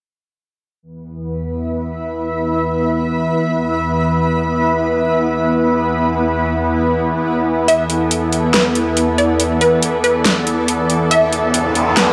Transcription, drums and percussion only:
0, 0, Header, 1, 2, 480
1, 0, Start_track
1, 0, Tempo, 428571
1, 925, Time_signature, 4, 2, 24, 8
1, 13584, End_track
2, 0, Start_track
2, 0, Title_t, "Drums"
2, 8604, Note_on_c, 9, 42, 72
2, 8716, Note_off_c, 9, 42, 0
2, 8844, Note_on_c, 9, 42, 49
2, 8956, Note_off_c, 9, 42, 0
2, 9084, Note_on_c, 9, 42, 72
2, 9196, Note_off_c, 9, 42, 0
2, 9324, Note_on_c, 9, 42, 47
2, 9436, Note_off_c, 9, 42, 0
2, 9563, Note_on_c, 9, 38, 119
2, 9563, Note_on_c, 9, 42, 75
2, 9675, Note_off_c, 9, 38, 0
2, 9675, Note_off_c, 9, 42, 0
2, 9804, Note_on_c, 9, 42, 54
2, 9916, Note_off_c, 9, 42, 0
2, 10044, Note_on_c, 9, 42, 72
2, 10156, Note_off_c, 9, 42, 0
2, 10284, Note_on_c, 9, 42, 47
2, 10396, Note_off_c, 9, 42, 0
2, 10524, Note_on_c, 9, 42, 76
2, 10636, Note_off_c, 9, 42, 0
2, 10764, Note_on_c, 9, 42, 51
2, 10876, Note_off_c, 9, 42, 0
2, 11004, Note_on_c, 9, 42, 74
2, 11116, Note_off_c, 9, 42, 0
2, 11244, Note_on_c, 9, 42, 51
2, 11356, Note_off_c, 9, 42, 0
2, 11483, Note_on_c, 9, 38, 109
2, 11483, Note_on_c, 9, 42, 79
2, 11595, Note_off_c, 9, 38, 0
2, 11595, Note_off_c, 9, 42, 0
2, 11724, Note_on_c, 9, 42, 56
2, 11836, Note_off_c, 9, 42, 0
2, 11964, Note_on_c, 9, 42, 75
2, 12076, Note_off_c, 9, 42, 0
2, 12204, Note_on_c, 9, 42, 51
2, 12316, Note_off_c, 9, 42, 0
2, 12444, Note_on_c, 9, 42, 78
2, 12556, Note_off_c, 9, 42, 0
2, 12684, Note_on_c, 9, 42, 53
2, 12796, Note_off_c, 9, 42, 0
2, 12924, Note_on_c, 9, 42, 76
2, 13036, Note_off_c, 9, 42, 0
2, 13164, Note_on_c, 9, 42, 52
2, 13276, Note_off_c, 9, 42, 0
2, 13404, Note_on_c, 9, 38, 112
2, 13404, Note_on_c, 9, 42, 78
2, 13516, Note_off_c, 9, 38, 0
2, 13516, Note_off_c, 9, 42, 0
2, 13584, End_track
0, 0, End_of_file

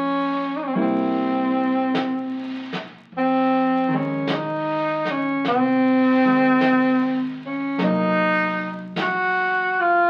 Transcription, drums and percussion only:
0, 0, Header, 1, 2, 480
1, 0, Start_track
1, 0, Tempo, 1169591
1, 1275, Time_signature, 4, 2, 24, 8
1, 4142, End_track
2, 0, Start_track
2, 0, Title_t, "Drums"
2, 313, Note_on_c, 9, 25, 35
2, 799, Note_off_c, 9, 25, 0
2, 799, Note_on_c, 9, 25, 33
2, 799, Note_on_c, 9, 38, 48
2, 799, Note_on_c, 9, 44, 45
2, 840, Note_off_c, 9, 38, 0
2, 840, Note_off_c, 9, 44, 0
2, 1119, Note_on_c, 9, 38, 27
2, 1160, Note_off_c, 9, 38, 0
2, 1276, Note_off_c, 9, 25, 0
2, 1276, Note_on_c, 9, 25, 41
2, 1754, Note_off_c, 9, 25, 0
2, 1754, Note_on_c, 9, 25, 31
2, 1754, Note_on_c, 9, 38, 41
2, 1754, Note_on_c, 9, 44, 44
2, 1795, Note_off_c, 9, 38, 0
2, 1795, Note_off_c, 9, 44, 0
2, 2073, Note_on_c, 9, 38, 23
2, 2115, Note_off_c, 9, 38, 0
2, 2235, Note_off_c, 9, 25, 0
2, 2235, Note_on_c, 9, 25, 40
2, 2235, Note_on_c, 9, 38, 28
2, 2276, Note_off_c, 9, 38, 0
2, 2712, Note_off_c, 9, 25, 0
2, 2712, Note_on_c, 9, 25, 42
2, 2712, Note_on_c, 9, 38, 46
2, 2712, Note_on_c, 9, 44, 50
2, 2753, Note_off_c, 9, 38, 0
2, 2753, Note_off_c, 9, 44, 0
2, 3196, Note_off_c, 9, 25, 0
2, 3196, Note_on_c, 9, 25, 37
2, 3196, Note_on_c, 9, 38, 31
2, 3237, Note_off_c, 9, 38, 0
2, 3678, Note_off_c, 9, 25, 0
2, 3678, Note_on_c, 9, 25, 35
2, 3678, Note_on_c, 9, 38, 43
2, 3678, Note_on_c, 9, 44, 47
2, 3719, Note_off_c, 9, 38, 0
2, 3719, Note_off_c, 9, 44, 0
2, 4142, Note_off_c, 9, 25, 0
2, 4142, End_track
0, 0, End_of_file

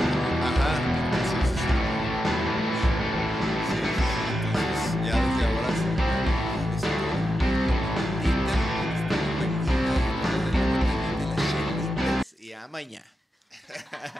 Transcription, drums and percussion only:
0, 0, Header, 1, 2, 480
1, 0, Start_track
1, 0, Key_signature, 0, "minor"
1, 0, Tempo, 569801
1, 1439, Time_signature, 4, 2, 24, 8
1, 10301, End_track
2, 0, Start_track
2, 0, Title_t, "Drums"
2, 0, Note_on_c, 9, 49, 64
2, 82, Note_off_c, 9, 49, 0
2, 468, Note_on_c, 9, 49, 61
2, 472, Note_on_c, 9, 36, 115
2, 552, Note_off_c, 9, 49, 0
2, 556, Note_off_c, 9, 36, 0
2, 948, Note_on_c, 9, 38, 117
2, 951, Note_on_c, 9, 49, 63
2, 1032, Note_off_c, 9, 38, 0
2, 1036, Note_off_c, 9, 49, 0
2, 1189, Note_on_c, 9, 36, 92
2, 1273, Note_off_c, 9, 36, 0
2, 1410, Note_on_c, 9, 49, 61
2, 1426, Note_on_c, 9, 36, 122
2, 1494, Note_off_c, 9, 49, 0
2, 1510, Note_off_c, 9, 36, 0
2, 1540, Note_on_c, 9, 38, 34
2, 1624, Note_off_c, 9, 38, 0
2, 1894, Note_on_c, 9, 38, 122
2, 1897, Note_on_c, 9, 49, 64
2, 1978, Note_off_c, 9, 38, 0
2, 1981, Note_off_c, 9, 49, 0
2, 2377, Note_on_c, 9, 49, 72
2, 2387, Note_on_c, 9, 36, 124
2, 2461, Note_off_c, 9, 49, 0
2, 2472, Note_off_c, 9, 36, 0
2, 2865, Note_on_c, 9, 38, 69
2, 2949, Note_off_c, 9, 38, 0
2, 3106, Note_on_c, 9, 38, 97
2, 3190, Note_off_c, 9, 38, 0
2, 3219, Note_on_c, 9, 38, 91
2, 3303, Note_off_c, 9, 38, 0
2, 3355, Note_on_c, 9, 57, 121
2, 3356, Note_on_c, 9, 36, 104
2, 3439, Note_off_c, 9, 57, 0
2, 3440, Note_off_c, 9, 36, 0
2, 3829, Note_on_c, 9, 38, 119
2, 3832, Note_on_c, 9, 46, 60
2, 3913, Note_off_c, 9, 38, 0
2, 3916, Note_off_c, 9, 46, 0
2, 4317, Note_on_c, 9, 46, 63
2, 4319, Note_on_c, 9, 36, 104
2, 4401, Note_off_c, 9, 46, 0
2, 4403, Note_off_c, 9, 36, 0
2, 4558, Note_on_c, 9, 36, 111
2, 4643, Note_off_c, 9, 36, 0
2, 4791, Note_on_c, 9, 38, 117
2, 4795, Note_on_c, 9, 46, 58
2, 4876, Note_off_c, 9, 38, 0
2, 4879, Note_off_c, 9, 46, 0
2, 4914, Note_on_c, 9, 38, 32
2, 4999, Note_off_c, 9, 38, 0
2, 5038, Note_on_c, 9, 36, 104
2, 5122, Note_off_c, 9, 36, 0
2, 5278, Note_on_c, 9, 36, 106
2, 5286, Note_on_c, 9, 46, 61
2, 5363, Note_off_c, 9, 36, 0
2, 5371, Note_off_c, 9, 46, 0
2, 5753, Note_on_c, 9, 38, 115
2, 5756, Note_on_c, 9, 46, 65
2, 5837, Note_off_c, 9, 38, 0
2, 5841, Note_off_c, 9, 46, 0
2, 5999, Note_on_c, 9, 38, 35
2, 6083, Note_off_c, 9, 38, 0
2, 6235, Note_on_c, 9, 36, 112
2, 6240, Note_on_c, 9, 46, 63
2, 6320, Note_off_c, 9, 36, 0
2, 6324, Note_off_c, 9, 46, 0
2, 6474, Note_on_c, 9, 36, 112
2, 6558, Note_off_c, 9, 36, 0
2, 6709, Note_on_c, 9, 38, 120
2, 6713, Note_on_c, 9, 46, 71
2, 6794, Note_off_c, 9, 38, 0
2, 6797, Note_off_c, 9, 46, 0
2, 6954, Note_on_c, 9, 36, 109
2, 7038, Note_off_c, 9, 36, 0
2, 7179, Note_on_c, 9, 57, 106
2, 7190, Note_on_c, 9, 36, 101
2, 7263, Note_off_c, 9, 57, 0
2, 7275, Note_off_c, 9, 36, 0
2, 7670, Note_on_c, 9, 38, 123
2, 7673, Note_on_c, 9, 46, 65
2, 7754, Note_off_c, 9, 38, 0
2, 7757, Note_off_c, 9, 46, 0
2, 8151, Note_on_c, 9, 36, 104
2, 8152, Note_on_c, 9, 46, 63
2, 8235, Note_off_c, 9, 36, 0
2, 8236, Note_off_c, 9, 46, 0
2, 8391, Note_on_c, 9, 36, 113
2, 8475, Note_off_c, 9, 36, 0
2, 8627, Note_on_c, 9, 38, 113
2, 8631, Note_on_c, 9, 46, 63
2, 8712, Note_off_c, 9, 38, 0
2, 8715, Note_off_c, 9, 46, 0
2, 8747, Note_on_c, 9, 38, 33
2, 8831, Note_off_c, 9, 38, 0
2, 8869, Note_on_c, 9, 36, 111
2, 8953, Note_off_c, 9, 36, 0
2, 9110, Note_on_c, 9, 36, 108
2, 9111, Note_on_c, 9, 46, 62
2, 9194, Note_off_c, 9, 36, 0
2, 9195, Note_off_c, 9, 46, 0
2, 9583, Note_on_c, 9, 38, 119
2, 9586, Note_on_c, 9, 46, 60
2, 9667, Note_off_c, 9, 38, 0
2, 9670, Note_off_c, 9, 46, 0
2, 10079, Note_on_c, 9, 38, 66
2, 10163, Note_off_c, 9, 38, 0
2, 10197, Note_on_c, 9, 38, 63
2, 10281, Note_off_c, 9, 38, 0
2, 10301, End_track
0, 0, End_of_file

